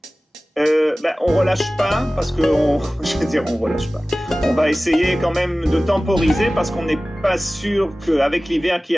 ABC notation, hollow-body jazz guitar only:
X:1
M:4/4
L:1/8
Q:"Swing" 1/4=192
K:Ab
V:1 name="Hollow-body jazz guitar"
z8 | z2 A f e2 z d- | d z6 z | z2 A f e2 z f- |
f z6 z | a8- | a8 |]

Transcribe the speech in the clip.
Euh, ben, on relâche pas parce que on, je veux dire on relâche pas. On va essayer quand même de temporiser parce qu'on n'est pas sûr qu'avec l'hiver qui